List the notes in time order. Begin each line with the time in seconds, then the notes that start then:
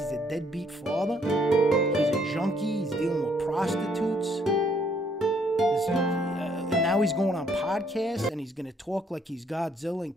Already playing: D3 D4 D5
0.86 D5
1.22 D3 A3
1.28 F4 A4
1.51 A#4
1.71 C5
1.95 D5
2.13 C5
2.92 A#4
3.62 F3 A3
3.68 D4 A4
4.46 G4
5.21 A4
5.59 F5
5.88 F3 A3
5.93 C4 C5
6.72 E5
7.48 D5
8.16 A2 A3
8.21 F4 C5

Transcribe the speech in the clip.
He's a deadbeat father. He's a junkie. He's dealing with prostitutes. This uh, now he's going on podcasts and he's going to talk like he's Godzilla and